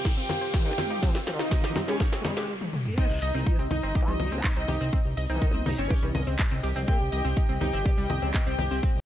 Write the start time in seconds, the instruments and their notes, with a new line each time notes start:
Already playing: synth drone C3 C4, string section C4 F4 A#4 F5, riser
0.05 synth arpeggio sound D#4, kick, snare, shaker
0.17 synth arpeggio sound C4, supersaw synth G4, violin section G5, shaker
0.29 synth arpeggio sound C4, snare, open hi-hat, low conga, shaker
0.41 synth arpeggio sound C5, shaker
0.53 synth arpeggio sound C4, kick, snare, shaker
0.66 synth arpeggio sound D#4, supersaw synth G4, violin section G5, shaker
0.78 synth arpeggio sound C4, snare, open hi-hat, low conga, shaker
0.90 synth arpeggio sound D#4, shaker
1.02 synth arpeggio sound C4, kick, snare, shaker
1.15 synth arpeggio sound C4, snare, shaker
1.27 synth arpeggio sound C4, snare, open hi-hat, shaker
1.39 supersaw synth D#4, synth arpeggio sound D#4, violin section D#5, snare, shaker
1.51 synth arpeggio sound C4, kick, snare, shaker
1.64 synth arpeggio sound G4, snare, shaker
1.76 synth arpeggio sound C4, snare, open hi-hat, low conga
1.88 supersaw synth C#4, synth arpeggio sound G4, violin section C#5, snare, shaker
2.00 synth arpeggio sound D#4, kick, snare, shaker
2.12 synth arpeggio sound C4, snare, shaker
2.24 synth arpeggio sound D#4, snare, open hi-hat, low conga, shaker
2.37 synth arpeggio sound G4, snare, shaker
2.61 high tom
2.73 mid tom
2.86 mid tom
2.98 synth drone C3 C4, synth arpeggio sound C4 C5, supersaw synth D#4, violin section D#5, kick, crash, shaker
3.10 analog synth bass C2
3.22 analog synth bass C2, supersaw synth D#4, violin section D#5, synth arpeggio sound D#5 D#6, open hi-hat, ride, shaker
3.34 analog synth bass C2, synth arpeggio sound C4 C5, shaker
3.46 synth arpeggio sound D#4 D#5, kick, shaker
3.59 analog synth bass C2, synth arpeggio sound C4 C5
3.66 string section D#5
3.71 analog synth bass C2, supersaw synth D#4, synth arpeggio sound D#4 D#5, violin section D#5, open hi-hat, ride, low conga, shaker
3.83 analog synth bass G1, synth arpeggio sound C4 C5, shaker
3.95 synth arpeggio sound G4 G5, kick, shaker
4.07 analog synth bass C2, synth arpeggio sound G3 G4, supersaw synth D#4, violin section D#5
4.20 analog synth bass C2, synth arpeggio sound D#5 D#6, open hi-hat, ride, low conga, shaker
4.32 analog synth bass C#2, synth arpeggio sound C4 C5, shaker
4.44 synth arpeggio sound D#4 D#5, kick, clap, shaker
4.56 analog synth bass C2, synth arpeggio sound C4 C5, supersaw synth D#4, violin section D#5
4.68 analog synth bass C2, synth arpeggio sound G4 G5, open hi-hat, ride, low conga, shaker
4.81 analog synth bass C2, synth arpeggio sound C4 C5, shaker
4.93 synth arpeggio sound C4 C5, kick, shaker
5.05 analog synth bass C2
5.17 analog synth bass C2, synth arpeggio sound D#5 D#6, open hi-hat, ride, shaker
5.29 analog synth bass C2, synth arpeggio sound C4 C5, supersaw synth D#4, violin section D#5, shaker
5.42 synth arpeggio sound D#4 D#5, kick, shaker
5.54 analog synth bass C2, synth arpeggio sound C4 C5
5.66 analog synth bass C2, synth arpeggio sound D#4 D#5, open hi-hat, ride, low conga, shaker
5.78 analog synth bass G1, synth arpeggio sound C4 C5, supersaw synth C#4, violin section C#5, shaker
5.90 synth arpeggio sound G4 G5, kick, shaker
6.03 analog synth bass C2, synth arpeggio sound G3 G4
6.15 analog synth bass C2, synth arpeggio sound D#5 D#6, open hi-hat, ride, low conga, shaker
6.27 analog synth bass C#2, synth arpeggio sound C4 C5, shaker
6.39 synth arpeggio sound D#4 D#5, kick, clap, shaker
6.51 analog synth bass C2, synth arpeggio sound C4 C5
6.63 analog synth bass C2, synth arpeggio sound G4 G5, open hi-hat, ride, shaker
6.76 analog synth bass C2, synth arpeggio sound C4 C5, open hi-hat, shaker
6.88 synth arpeggio sound C4 C5, supersaw synth G4, violin section G5, kick, shaker
7.01 analog synth bass C2
7.12 analog synth bass C2, supersaw synth G4, synth arpeggio sound D#5 D#6, violin section G5, open hi-hat, ride, shaker
7.25 analog synth bass C2, synth arpeggio sound C4 C5, shaker
7.37 synth arpeggio sound D#4 D#5, kick, shaker
7.49 analog synth bass C2, synth arpeggio sound C4 C5
7.61 analog synth bass C2, synth arpeggio sound D#4 D#5, supersaw synth G4, violin section G5, open hi-hat, ride, low conga, shaker
7.73 analog synth bass G1, synth arpeggio sound C4 C5, shaker
7.85 synth arpeggio sound G4 G5, kick, shaker
7.98 analog synth bass C2, synth arpeggio sound G3 G4, supersaw synth G4, violin section G5
8.10 analog synth bass C2, synth arpeggio sound D#5 D#6, open hi-hat, ride, low conga, shaker
8.22 analog synth bass C#2, synth arpeggio sound C4 C5, shaker
8.34 synth arpeggio sound D#4 D#5, kick, clap, shaker
8.47 analog synth bass C2, synth arpeggio sound C4 C5, supersaw synth G4, violin section G5
8.59 analog synth bass C2, synth arpeggio sound G4 G5, open hi-hat, ride, low conga, shaker
8.71 analog synth bass C2, synth arpeggio sound C4 C5, shaker
8.83 synth arpeggio sound C4 C5, kick, shaker
8.96 analog synth bass C2